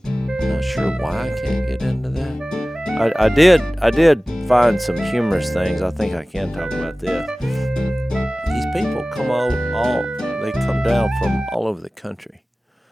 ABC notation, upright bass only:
X:1
M:3/4
L:1/8
Q:"Swing" 1/4=172
K:C
V:1 name="Upright bass" clef=bass
C,,2 C,,2 B,,,2 | A,,,2 B,,,2 C,,2 | D,,6 | G,,,6 |
A,,,6 | D,,6 | G,,,6 | C,,6 |
D,,6 | D,,6 | C,,6 |]